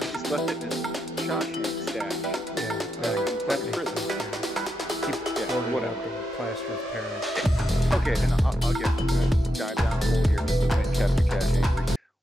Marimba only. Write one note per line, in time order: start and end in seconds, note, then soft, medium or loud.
1.18 1.51 E4 medium
1.54 1.74 E4 medium
2.57 3.02 A4 medium
3.04 3.12 B4 medium
3.17 3.23 B4 medium
4.90 5.23 E4 medium
5.26 5.46 E4 medium
8.62 8.96 E4 medium
8.98 9.18 E4 medium
10.02 10.46 A4 medium
10.48 10.56 B4 medium
10.61 10.68 B4 medium